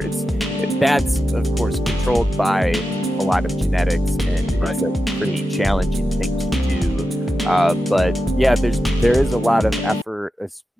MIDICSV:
0, 0, Header, 1, 4, 480
1, 0, Start_track
1, 0, Key_signature, -2, "minor"
1, 0, Tempo, 582524
1, 1777, Time_signature, 4, 2, 24, 8
1, 8255, End_track
2, 0, Start_track
2, 0, Title_t, "Handpan"
2, 0, Program_c, 0, 114
2, 0, Note_on_c, 0, 50, 74
2, 86, Note_off_c, 0, 50, 0
2, 93, Note_on_c, 0, 58, 66
2, 222, Note_off_c, 0, 58, 0
2, 233, Note_on_c, 0, 55, 74
2, 324, Note_off_c, 0, 55, 0
2, 332, Note_on_c, 0, 62, 81
2, 469, Note_off_c, 0, 62, 0
2, 472, Note_on_c, 0, 55, 69
2, 531, Note_off_c, 0, 55, 0
2, 573, Note_on_c, 0, 60, 90
2, 655, Note_off_c, 0, 60, 0
2, 715, Note_on_c, 0, 55, 74
2, 804, Note_off_c, 0, 55, 0
2, 814, Note_on_c, 0, 55, 75
2, 942, Note_off_c, 0, 55, 0
2, 955, Note_on_c, 0, 50, 87
2, 1043, Note_off_c, 0, 50, 0
2, 1052, Note_on_c, 0, 50, 72
2, 1182, Note_off_c, 0, 50, 0
2, 1194, Note_on_c, 0, 67, 73
2, 1289, Note_off_c, 0, 67, 0
2, 1294, Note_on_c, 0, 53, 79
2, 1422, Note_off_c, 0, 53, 0
2, 1432, Note_on_c, 0, 62, 88
2, 1528, Note_off_c, 0, 62, 0
2, 1532, Note_on_c, 0, 50, 70
2, 1669, Note_off_c, 0, 50, 0
2, 1676, Note_on_c, 0, 55, 71
2, 1766, Note_off_c, 0, 55, 0
2, 1776, Note_on_c, 0, 55, 74
2, 1910, Note_off_c, 0, 55, 0
2, 1917, Note_on_c, 0, 50, 68
2, 2006, Note_off_c, 0, 50, 0
2, 2017, Note_on_c, 0, 58, 73
2, 2144, Note_off_c, 0, 58, 0
2, 2158, Note_on_c, 0, 55, 74
2, 2247, Note_off_c, 0, 55, 0
2, 2257, Note_on_c, 0, 62, 80
2, 2391, Note_off_c, 0, 62, 0
2, 2397, Note_on_c, 0, 55, 74
2, 2454, Note_off_c, 0, 55, 0
2, 2497, Note_on_c, 0, 60, 90
2, 2577, Note_off_c, 0, 60, 0
2, 2638, Note_on_c, 0, 55, 71
2, 2725, Note_off_c, 0, 55, 0
2, 2735, Note_on_c, 0, 55, 83
2, 2863, Note_off_c, 0, 55, 0
2, 2878, Note_on_c, 0, 50, 84
2, 2966, Note_off_c, 0, 50, 0
2, 2975, Note_on_c, 0, 55, 71
2, 3110, Note_off_c, 0, 55, 0
2, 3116, Note_on_c, 0, 62, 68
2, 3211, Note_off_c, 0, 62, 0
2, 3217, Note_on_c, 0, 55, 71
2, 3351, Note_off_c, 0, 55, 0
2, 3357, Note_on_c, 0, 50, 73
2, 3446, Note_off_c, 0, 50, 0
2, 3455, Note_on_c, 0, 58, 70
2, 3583, Note_off_c, 0, 58, 0
2, 3599, Note_on_c, 0, 55, 69
2, 3687, Note_off_c, 0, 55, 0
2, 3699, Note_on_c, 0, 62, 79
2, 3832, Note_off_c, 0, 62, 0
2, 3839, Note_on_c, 0, 55, 71
2, 3894, Note_off_c, 0, 55, 0
2, 3936, Note_on_c, 0, 60, 87
2, 4017, Note_off_c, 0, 60, 0
2, 4078, Note_on_c, 0, 55, 74
2, 4168, Note_off_c, 0, 55, 0
2, 4178, Note_on_c, 0, 55, 84
2, 4304, Note_off_c, 0, 55, 0
2, 4320, Note_on_c, 0, 50, 91
2, 4407, Note_off_c, 0, 50, 0
2, 4419, Note_on_c, 0, 55, 67
2, 4552, Note_off_c, 0, 55, 0
2, 4559, Note_on_c, 0, 62, 74
2, 4652, Note_off_c, 0, 62, 0
2, 4656, Note_on_c, 0, 55, 79
2, 4791, Note_off_c, 0, 55, 0
2, 4797, Note_on_c, 0, 50, 68
2, 4886, Note_off_c, 0, 50, 0
2, 4895, Note_on_c, 0, 58, 72
2, 5023, Note_off_c, 0, 58, 0
2, 5037, Note_on_c, 0, 55, 69
2, 5126, Note_off_c, 0, 55, 0
2, 5136, Note_on_c, 0, 62, 74
2, 5271, Note_off_c, 0, 62, 0
2, 5277, Note_on_c, 0, 55, 76
2, 5333, Note_off_c, 0, 55, 0
2, 5373, Note_on_c, 0, 60, 97
2, 5455, Note_off_c, 0, 60, 0
2, 5517, Note_on_c, 0, 55, 75
2, 5604, Note_off_c, 0, 55, 0
2, 5614, Note_on_c, 0, 55, 78
2, 5742, Note_off_c, 0, 55, 0
2, 5754, Note_on_c, 0, 50, 95
2, 5845, Note_off_c, 0, 50, 0
2, 5856, Note_on_c, 0, 55, 70
2, 5991, Note_off_c, 0, 55, 0
2, 5997, Note_on_c, 0, 62, 73
2, 6091, Note_off_c, 0, 62, 0
2, 6095, Note_on_c, 0, 55, 85
2, 6230, Note_off_c, 0, 55, 0
2, 6236, Note_on_c, 0, 50, 74
2, 6325, Note_off_c, 0, 50, 0
2, 6336, Note_on_c, 0, 58, 70
2, 6463, Note_off_c, 0, 58, 0
2, 6477, Note_on_c, 0, 55, 81
2, 6566, Note_off_c, 0, 55, 0
2, 6576, Note_on_c, 0, 62, 78
2, 6710, Note_off_c, 0, 62, 0
2, 6717, Note_on_c, 0, 55, 66
2, 6774, Note_off_c, 0, 55, 0
2, 6815, Note_on_c, 0, 60, 96
2, 6896, Note_off_c, 0, 60, 0
2, 6959, Note_on_c, 0, 55, 70
2, 7045, Note_off_c, 0, 55, 0
2, 7055, Note_on_c, 0, 55, 75
2, 7183, Note_off_c, 0, 55, 0
2, 7195, Note_on_c, 0, 50, 95
2, 7285, Note_off_c, 0, 50, 0
2, 7297, Note_on_c, 0, 55, 70
2, 7431, Note_off_c, 0, 55, 0
2, 7437, Note_on_c, 0, 62, 72
2, 7531, Note_off_c, 0, 62, 0
2, 7537, Note_on_c, 0, 55, 77
2, 7671, Note_off_c, 0, 55, 0
2, 7679, Note_on_c, 0, 50, 70
2, 7767, Note_off_c, 0, 50, 0
2, 7776, Note_on_c, 0, 58, 68
2, 7904, Note_off_c, 0, 58, 0
2, 7918, Note_on_c, 0, 55, 67
2, 8006, Note_off_c, 0, 55, 0
2, 8016, Note_on_c, 0, 62, 86
2, 8151, Note_off_c, 0, 62, 0
2, 8157, Note_on_c, 0, 55, 69
2, 8214, Note_off_c, 0, 55, 0
2, 8255, End_track
3, 0, Start_track
3, 0, Title_t, "FM bass"
3, 0, Program_c, 1, 39
3, 816, Note_on_c, 1, 36, 73
3, 1198, Note_on_c, 1, 34, 81
3, 1210, Note_off_c, 1, 36, 0
3, 1296, Note_on_c, 1, 36, 99
3, 1309, Note_off_c, 1, 34, 0
3, 1400, Note_off_c, 1, 36, 0
3, 1538, Note_on_c, 1, 29, 97
3, 1725, Note_off_c, 1, 29, 0
3, 1776, Note_on_c, 1, 31, 100
3, 1880, Note_off_c, 1, 31, 0
3, 2978, Note_on_c, 1, 31, 92
3, 3415, Note_off_c, 1, 31, 0
3, 3455, Note_on_c, 1, 31, 86
3, 3643, Note_off_c, 1, 31, 0
3, 3697, Note_on_c, 1, 31, 101
3, 3801, Note_off_c, 1, 31, 0
3, 4656, Note_on_c, 1, 26, 73
3, 5334, Note_off_c, 1, 26, 0
3, 5376, Note_on_c, 1, 36, 88
3, 5564, Note_off_c, 1, 36, 0
3, 5617, Note_on_c, 1, 29, 99
3, 5721, Note_off_c, 1, 29, 0
3, 6815, Note_on_c, 1, 29, 87
3, 7254, Note_off_c, 1, 29, 0
3, 7296, Note_on_c, 1, 29, 81
3, 7484, Note_off_c, 1, 29, 0
3, 7536, Note_on_c, 1, 29, 95
3, 7640, Note_off_c, 1, 29, 0
3, 8255, End_track
4, 0, Start_track
4, 0, Title_t, "Drums"
4, 3, Note_on_c, 9, 82, 21
4, 85, Note_off_c, 9, 82, 0
4, 100, Note_on_c, 9, 82, 74
4, 183, Note_off_c, 9, 82, 0
4, 237, Note_on_c, 9, 36, 102
4, 238, Note_on_c, 9, 46, 27
4, 243, Note_on_c, 9, 82, 33
4, 320, Note_off_c, 9, 36, 0
4, 320, Note_off_c, 9, 46, 0
4, 326, Note_off_c, 9, 82, 0
4, 336, Note_on_c, 9, 38, 70
4, 336, Note_on_c, 9, 46, 56
4, 342, Note_on_c, 9, 82, 42
4, 419, Note_off_c, 9, 38, 0
4, 419, Note_off_c, 9, 46, 0
4, 425, Note_off_c, 9, 82, 0
4, 483, Note_on_c, 9, 82, 21
4, 565, Note_off_c, 9, 82, 0
4, 579, Note_on_c, 9, 82, 75
4, 662, Note_off_c, 9, 82, 0
4, 715, Note_on_c, 9, 46, 40
4, 721, Note_on_c, 9, 82, 30
4, 798, Note_off_c, 9, 46, 0
4, 803, Note_off_c, 9, 82, 0
4, 815, Note_on_c, 9, 46, 63
4, 816, Note_on_c, 9, 36, 97
4, 820, Note_on_c, 9, 82, 42
4, 897, Note_off_c, 9, 46, 0
4, 898, Note_off_c, 9, 36, 0
4, 903, Note_off_c, 9, 82, 0
4, 954, Note_on_c, 9, 46, 41
4, 960, Note_on_c, 9, 82, 21
4, 1036, Note_off_c, 9, 46, 0
4, 1042, Note_off_c, 9, 82, 0
4, 1057, Note_on_c, 9, 82, 71
4, 1139, Note_off_c, 9, 82, 0
4, 1193, Note_on_c, 9, 46, 28
4, 1199, Note_on_c, 9, 82, 32
4, 1275, Note_off_c, 9, 46, 0
4, 1281, Note_off_c, 9, 82, 0
4, 1293, Note_on_c, 9, 46, 58
4, 1299, Note_on_c, 9, 82, 43
4, 1375, Note_off_c, 9, 46, 0
4, 1381, Note_off_c, 9, 82, 0
4, 1436, Note_on_c, 9, 46, 28
4, 1437, Note_on_c, 9, 36, 61
4, 1442, Note_on_c, 9, 82, 21
4, 1518, Note_off_c, 9, 46, 0
4, 1519, Note_off_c, 9, 36, 0
4, 1524, Note_off_c, 9, 82, 0
4, 1534, Note_on_c, 9, 38, 69
4, 1540, Note_on_c, 9, 82, 74
4, 1617, Note_off_c, 9, 38, 0
4, 1622, Note_off_c, 9, 82, 0
4, 1677, Note_on_c, 9, 46, 27
4, 1682, Note_on_c, 9, 82, 33
4, 1759, Note_off_c, 9, 46, 0
4, 1765, Note_off_c, 9, 82, 0
4, 1774, Note_on_c, 9, 46, 58
4, 1776, Note_on_c, 9, 36, 108
4, 1780, Note_on_c, 9, 82, 42
4, 1856, Note_off_c, 9, 46, 0
4, 1858, Note_off_c, 9, 36, 0
4, 1862, Note_off_c, 9, 82, 0
4, 1916, Note_on_c, 9, 46, 27
4, 1922, Note_on_c, 9, 82, 20
4, 1998, Note_off_c, 9, 46, 0
4, 2004, Note_off_c, 9, 82, 0
4, 2020, Note_on_c, 9, 82, 80
4, 2103, Note_off_c, 9, 82, 0
4, 2157, Note_on_c, 9, 36, 100
4, 2163, Note_on_c, 9, 82, 33
4, 2240, Note_off_c, 9, 36, 0
4, 2246, Note_off_c, 9, 82, 0
4, 2257, Note_on_c, 9, 38, 70
4, 2257, Note_on_c, 9, 46, 58
4, 2263, Note_on_c, 9, 82, 42
4, 2340, Note_off_c, 9, 38, 0
4, 2340, Note_off_c, 9, 46, 0
4, 2346, Note_off_c, 9, 82, 0
4, 2406, Note_on_c, 9, 82, 20
4, 2488, Note_off_c, 9, 82, 0
4, 2503, Note_on_c, 9, 82, 71
4, 2585, Note_off_c, 9, 82, 0
4, 2639, Note_on_c, 9, 46, 38
4, 2645, Note_on_c, 9, 82, 31
4, 2722, Note_off_c, 9, 46, 0
4, 2727, Note_off_c, 9, 82, 0
4, 2736, Note_on_c, 9, 36, 94
4, 2737, Note_on_c, 9, 46, 59
4, 2743, Note_on_c, 9, 82, 42
4, 2818, Note_off_c, 9, 36, 0
4, 2819, Note_off_c, 9, 46, 0
4, 2825, Note_off_c, 9, 82, 0
4, 2879, Note_on_c, 9, 46, 42
4, 2885, Note_on_c, 9, 82, 20
4, 2962, Note_off_c, 9, 46, 0
4, 2967, Note_off_c, 9, 82, 0
4, 2983, Note_on_c, 9, 82, 75
4, 3066, Note_off_c, 9, 82, 0
4, 3118, Note_on_c, 9, 46, 28
4, 3124, Note_on_c, 9, 82, 31
4, 3200, Note_off_c, 9, 46, 0
4, 3206, Note_off_c, 9, 82, 0
4, 3216, Note_on_c, 9, 46, 58
4, 3222, Note_on_c, 9, 82, 41
4, 3299, Note_off_c, 9, 46, 0
4, 3304, Note_off_c, 9, 82, 0
4, 3358, Note_on_c, 9, 46, 28
4, 3364, Note_on_c, 9, 82, 22
4, 3441, Note_off_c, 9, 46, 0
4, 3447, Note_off_c, 9, 82, 0
4, 3458, Note_on_c, 9, 38, 66
4, 3464, Note_on_c, 9, 82, 74
4, 3540, Note_off_c, 9, 38, 0
4, 3546, Note_off_c, 9, 82, 0
4, 3601, Note_on_c, 9, 46, 28
4, 3606, Note_on_c, 9, 82, 30
4, 3683, Note_off_c, 9, 46, 0
4, 3689, Note_off_c, 9, 82, 0
4, 3696, Note_on_c, 9, 36, 98
4, 3699, Note_on_c, 9, 46, 58
4, 3704, Note_on_c, 9, 82, 41
4, 3778, Note_off_c, 9, 36, 0
4, 3781, Note_off_c, 9, 46, 0
4, 3787, Note_off_c, 9, 82, 0
4, 3839, Note_on_c, 9, 46, 29
4, 3845, Note_on_c, 9, 82, 18
4, 3922, Note_off_c, 9, 46, 0
4, 3928, Note_off_c, 9, 82, 0
4, 3942, Note_on_c, 9, 82, 74
4, 4025, Note_off_c, 9, 82, 0
4, 4077, Note_on_c, 9, 36, 94
4, 4079, Note_on_c, 9, 46, 27
4, 4085, Note_on_c, 9, 82, 29
4, 4160, Note_off_c, 9, 36, 0
4, 4161, Note_off_c, 9, 46, 0
4, 4167, Note_off_c, 9, 82, 0
4, 4176, Note_on_c, 9, 38, 68
4, 4176, Note_on_c, 9, 46, 63
4, 4182, Note_on_c, 9, 82, 40
4, 4259, Note_off_c, 9, 38, 0
4, 4259, Note_off_c, 9, 46, 0
4, 4265, Note_off_c, 9, 82, 0
4, 4323, Note_on_c, 9, 82, 19
4, 4406, Note_off_c, 9, 82, 0
4, 4422, Note_on_c, 9, 82, 65
4, 4505, Note_off_c, 9, 82, 0
4, 4558, Note_on_c, 9, 46, 41
4, 4564, Note_on_c, 9, 82, 30
4, 4641, Note_off_c, 9, 46, 0
4, 4647, Note_off_c, 9, 82, 0
4, 4654, Note_on_c, 9, 46, 58
4, 4656, Note_on_c, 9, 36, 93
4, 4660, Note_on_c, 9, 82, 39
4, 4737, Note_off_c, 9, 46, 0
4, 4738, Note_off_c, 9, 36, 0
4, 4742, Note_off_c, 9, 82, 0
4, 4797, Note_on_c, 9, 46, 39
4, 4803, Note_on_c, 9, 82, 19
4, 4880, Note_off_c, 9, 46, 0
4, 4886, Note_off_c, 9, 82, 0
4, 4902, Note_on_c, 9, 82, 72
4, 4984, Note_off_c, 9, 82, 0
4, 5037, Note_on_c, 9, 46, 26
4, 5043, Note_on_c, 9, 82, 28
4, 5120, Note_off_c, 9, 46, 0
4, 5126, Note_off_c, 9, 82, 0
4, 5135, Note_on_c, 9, 46, 65
4, 5141, Note_on_c, 9, 82, 41
4, 5218, Note_off_c, 9, 46, 0
4, 5224, Note_off_c, 9, 82, 0
4, 5277, Note_on_c, 9, 46, 31
4, 5283, Note_on_c, 9, 82, 20
4, 5360, Note_off_c, 9, 46, 0
4, 5365, Note_off_c, 9, 82, 0
4, 5375, Note_on_c, 9, 38, 66
4, 5381, Note_on_c, 9, 82, 66
4, 5457, Note_off_c, 9, 38, 0
4, 5463, Note_off_c, 9, 82, 0
4, 5518, Note_on_c, 9, 46, 27
4, 5524, Note_on_c, 9, 82, 29
4, 5600, Note_off_c, 9, 46, 0
4, 5606, Note_off_c, 9, 82, 0
4, 5616, Note_on_c, 9, 36, 101
4, 5616, Note_on_c, 9, 46, 62
4, 5622, Note_on_c, 9, 82, 41
4, 5698, Note_off_c, 9, 36, 0
4, 5698, Note_off_c, 9, 46, 0
4, 5704, Note_off_c, 9, 82, 0
4, 5757, Note_on_c, 9, 46, 29
4, 5762, Note_on_c, 9, 82, 19
4, 5839, Note_off_c, 9, 46, 0
4, 5845, Note_off_c, 9, 82, 0
4, 5859, Note_on_c, 9, 82, 71
4, 5942, Note_off_c, 9, 82, 0
4, 5997, Note_on_c, 9, 36, 92
4, 6001, Note_on_c, 9, 82, 30
4, 6080, Note_off_c, 9, 36, 0
4, 6083, Note_off_c, 9, 82, 0
4, 6095, Note_on_c, 9, 38, 69
4, 6095, Note_on_c, 9, 46, 66
4, 6101, Note_on_c, 9, 82, 39
4, 6177, Note_off_c, 9, 38, 0
4, 6177, Note_off_c, 9, 46, 0
4, 6183, Note_off_c, 9, 82, 0
4, 6241, Note_on_c, 9, 82, 19
4, 6324, Note_off_c, 9, 82, 0
4, 6339, Note_on_c, 9, 82, 71
4, 6421, Note_off_c, 9, 82, 0
4, 6477, Note_on_c, 9, 46, 43
4, 6483, Note_on_c, 9, 82, 31
4, 6559, Note_off_c, 9, 46, 0
4, 6565, Note_off_c, 9, 82, 0
4, 6575, Note_on_c, 9, 36, 94
4, 6575, Note_on_c, 9, 46, 65
4, 6581, Note_on_c, 9, 82, 38
4, 6658, Note_off_c, 9, 36, 0
4, 6658, Note_off_c, 9, 46, 0
4, 6663, Note_off_c, 9, 82, 0
4, 6718, Note_on_c, 9, 46, 42
4, 6723, Note_on_c, 9, 82, 20
4, 6800, Note_off_c, 9, 46, 0
4, 6806, Note_off_c, 9, 82, 0
4, 6820, Note_on_c, 9, 82, 67
4, 6903, Note_off_c, 9, 82, 0
4, 6958, Note_on_c, 9, 46, 30
4, 6964, Note_on_c, 9, 82, 28
4, 7041, Note_off_c, 9, 46, 0
4, 7047, Note_off_c, 9, 82, 0
4, 7054, Note_on_c, 9, 46, 62
4, 7060, Note_on_c, 9, 82, 40
4, 7137, Note_off_c, 9, 46, 0
4, 7143, Note_off_c, 9, 82, 0
4, 7196, Note_on_c, 9, 46, 30
4, 7202, Note_on_c, 9, 82, 19
4, 7278, Note_off_c, 9, 46, 0
4, 7284, Note_off_c, 9, 82, 0
4, 7294, Note_on_c, 9, 38, 70
4, 7299, Note_on_c, 9, 82, 68
4, 7376, Note_off_c, 9, 38, 0
4, 7382, Note_off_c, 9, 82, 0
4, 7435, Note_on_c, 9, 46, 31
4, 7441, Note_on_c, 9, 82, 29
4, 7517, Note_off_c, 9, 46, 0
4, 7523, Note_off_c, 9, 82, 0
4, 7534, Note_on_c, 9, 46, 65
4, 7536, Note_on_c, 9, 36, 103
4, 7540, Note_on_c, 9, 82, 41
4, 7616, Note_off_c, 9, 46, 0
4, 7618, Note_off_c, 9, 36, 0
4, 7622, Note_off_c, 9, 82, 0
4, 7676, Note_on_c, 9, 46, 30
4, 7682, Note_on_c, 9, 82, 19
4, 7758, Note_off_c, 9, 46, 0
4, 7764, Note_off_c, 9, 82, 0
4, 7777, Note_on_c, 9, 82, 74
4, 7860, Note_off_c, 9, 82, 0
4, 7915, Note_on_c, 9, 46, 32
4, 7918, Note_on_c, 9, 36, 98
4, 7921, Note_on_c, 9, 82, 29
4, 7998, Note_off_c, 9, 46, 0
4, 8000, Note_off_c, 9, 36, 0
4, 8003, Note_off_c, 9, 82, 0
4, 8013, Note_on_c, 9, 38, 71
4, 8013, Note_on_c, 9, 46, 70
4, 8019, Note_on_c, 9, 82, 41
4, 8095, Note_off_c, 9, 38, 0
4, 8095, Note_off_c, 9, 46, 0
4, 8101, Note_off_c, 9, 82, 0
4, 8154, Note_on_c, 9, 46, 31
4, 8160, Note_on_c, 9, 82, 21
4, 8236, Note_off_c, 9, 46, 0
4, 8242, Note_off_c, 9, 82, 0
4, 8255, End_track
0, 0, End_of_file